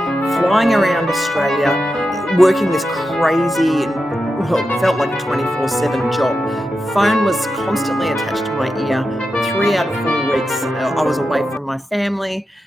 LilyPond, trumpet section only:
\new Staff \with { instrumentName = "Trumpet section" } { \time 4/4 \key a \major \tempo 4 = 207 << { gis'8 a'4 cis''2 b'8~ | b'4 cis''8 b'4 gis'4 b'8 | cis''8 cis''8 cis''8 b'8 a'8 gis'4. | b'8 a'2 r4 c''8 |
cis''8 cis''8 cis''8 b'8 a'8 a'4 a'8 | g'8 a'2 r4 bes'8 | cis''4 cis''8 b'8 a'8 gis'4. | b'8 a'2 r4 c''8 |
d''4 d''8 c''8 bes'8 d''4 c''8 | bes'8 gis'2 r4 g'8 | } \\ { e'8 fis'4 a'2 gis'8~ | gis'4 gis'8 gis'4 e'4 gis'8 | a'8 a'8 a'8 gis'8 e'8 e'4. | g'8 g'4. r4. a'8 |
a'8 a'8 a'8 gis'8 fis'8 fis'4 fis'8 | e'8 fis'4. r4. g'8 | a'4 a'8 gis'8 fis'8 e'4. | g'8 f'2 r4 a'8 |
bes'4 bes'8 a'8 f'8 bes'4 a'8 | g'8 f'2 r4 e'8 | } >> }